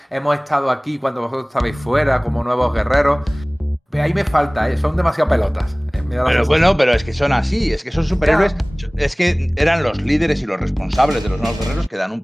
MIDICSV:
0, 0, Header, 1, 3, 480
1, 0, Start_track
1, 0, Tempo, 666667
1, 1152, Time_signature, 4, 2, 24, 8
1, 8549, End_track
2, 0, Start_track
2, 0, Title_t, "Analog synth bass"
2, 0, Program_c, 0, 38
2, 1153, Note_on_c, 0, 38, 91
2, 1360, Note_off_c, 0, 38, 0
2, 1391, Note_on_c, 0, 33, 80
2, 1599, Note_off_c, 0, 33, 0
2, 1632, Note_on_c, 0, 38, 93
2, 1735, Note_off_c, 0, 38, 0
2, 1872, Note_on_c, 0, 38, 87
2, 1976, Note_off_c, 0, 38, 0
2, 1989, Note_on_c, 0, 38, 89
2, 2094, Note_off_c, 0, 38, 0
2, 2115, Note_on_c, 0, 38, 98
2, 2321, Note_off_c, 0, 38, 0
2, 2353, Note_on_c, 0, 38, 88
2, 2560, Note_off_c, 0, 38, 0
2, 2593, Note_on_c, 0, 38, 90
2, 2696, Note_off_c, 0, 38, 0
2, 2832, Note_on_c, 0, 38, 89
2, 3039, Note_off_c, 0, 38, 0
2, 3074, Note_on_c, 0, 38, 88
2, 3280, Note_off_c, 0, 38, 0
2, 3313, Note_on_c, 0, 38, 94
2, 3519, Note_off_c, 0, 38, 0
2, 3552, Note_on_c, 0, 38, 76
2, 3656, Note_off_c, 0, 38, 0
2, 3792, Note_on_c, 0, 38, 78
2, 3896, Note_off_c, 0, 38, 0
2, 3913, Note_on_c, 0, 38, 81
2, 4016, Note_off_c, 0, 38, 0
2, 4034, Note_on_c, 0, 38, 90
2, 4240, Note_off_c, 0, 38, 0
2, 4276, Note_on_c, 0, 38, 87
2, 4481, Note_off_c, 0, 38, 0
2, 4511, Note_on_c, 0, 38, 94
2, 4719, Note_off_c, 0, 38, 0
2, 4751, Note_on_c, 0, 26, 93
2, 4855, Note_off_c, 0, 26, 0
2, 4992, Note_on_c, 0, 28, 94
2, 5199, Note_off_c, 0, 28, 0
2, 5232, Note_on_c, 0, 36, 80
2, 5439, Note_off_c, 0, 36, 0
2, 5472, Note_on_c, 0, 28, 92
2, 5576, Note_off_c, 0, 28, 0
2, 5712, Note_on_c, 0, 28, 89
2, 5815, Note_off_c, 0, 28, 0
2, 5834, Note_on_c, 0, 28, 91
2, 5937, Note_off_c, 0, 28, 0
2, 5948, Note_on_c, 0, 28, 103
2, 6157, Note_off_c, 0, 28, 0
2, 6191, Note_on_c, 0, 28, 86
2, 6399, Note_off_c, 0, 28, 0
2, 6432, Note_on_c, 0, 28, 88
2, 6536, Note_off_c, 0, 28, 0
2, 6671, Note_on_c, 0, 28, 88
2, 6879, Note_off_c, 0, 28, 0
2, 6914, Note_on_c, 0, 31, 88
2, 7120, Note_off_c, 0, 31, 0
2, 7152, Note_on_c, 0, 31, 95
2, 7359, Note_off_c, 0, 31, 0
2, 7392, Note_on_c, 0, 31, 78
2, 7495, Note_off_c, 0, 31, 0
2, 7632, Note_on_c, 0, 31, 81
2, 7736, Note_off_c, 0, 31, 0
2, 7751, Note_on_c, 0, 31, 83
2, 7855, Note_off_c, 0, 31, 0
2, 7869, Note_on_c, 0, 31, 90
2, 8078, Note_off_c, 0, 31, 0
2, 8112, Note_on_c, 0, 31, 88
2, 8319, Note_off_c, 0, 31, 0
2, 8352, Note_on_c, 0, 31, 97
2, 8549, Note_off_c, 0, 31, 0
2, 8549, End_track
3, 0, Start_track
3, 0, Title_t, "Drums"
3, 1153, Note_on_c, 9, 36, 106
3, 1225, Note_off_c, 9, 36, 0
3, 1989, Note_on_c, 9, 36, 50
3, 2061, Note_off_c, 9, 36, 0
3, 2115, Note_on_c, 9, 36, 119
3, 2187, Note_off_c, 9, 36, 0
3, 2353, Note_on_c, 9, 36, 92
3, 2425, Note_off_c, 9, 36, 0
3, 3074, Note_on_c, 9, 36, 122
3, 3146, Note_off_c, 9, 36, 0
3, 3913, Note_on_c, 9, 36, 54
3, 3985, Note_off_c, 9, 36, 0
3, 4034, Note_on_c, 9, 36, 108
3, 4106, Note_off_c, 9, 36, 0
3, 4276, Note_on_c, 9, 36, 55
3, 4348, Note_off_c, 9, 36, 0
3, 4992, Note_on_c, 9, 36, 119
3, 5064, Note_off_c, 9, 36, 0
3, 5834, Note_on_c, 9, 36, 61
3, 5906, Note_off_c, 9, 36, 0
3, 5948, Note_on_c, 9, 36, 116
3, 6020, Note_off_c, 9, 36, 0
3, 6191, Note_on_c, 9, 36, 108
3, 6263, Note_off_c, 9, 36, 0
3, 6914, Note_on_c, 9, 36, 123
3, 6986, Note_off_c, 9, 36, 0
3, 7751, Note_on_c, 9, 36, 53
3, 7823, Note_off_c, 9, 36, 0
3, 7870, Note_on_c, 9, 36, 123
3, 7872, Note_on_c, 9, 38, 55
3, 7942, Note_off_c, 9, 36, 0
3, 7944, Note_off_c, 9, 38, 0
3, 7987, Note_on_c, 9, 38, 49
3, 8059, Note_off_c, 9, 38, 0
3, 8112, Note_on_c, 9, 36, 58
3, 8184, Note_off_c, 9, 36, 0
3, 8233, Note_on_c, 9, 38, 71
3, 8305, Note_off_c, 9, 38, 0
3, 8352, Note_on_c, 9, 38, 80
3, 8424, Note_off_c, 9, 38, 0
3, 8549, End_track
0, 0, End_of_file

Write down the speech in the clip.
Hemos estado aquí cuando vosotros estabais fuera, como nuevos guerreros. Ahí me falta, ¿eh? son demasiado pelotas. Eh, pero bueno, pero es que son así, es que son superhéroes, ya. es que eran los líderes y los responsables de los nuevos guerreros que dan un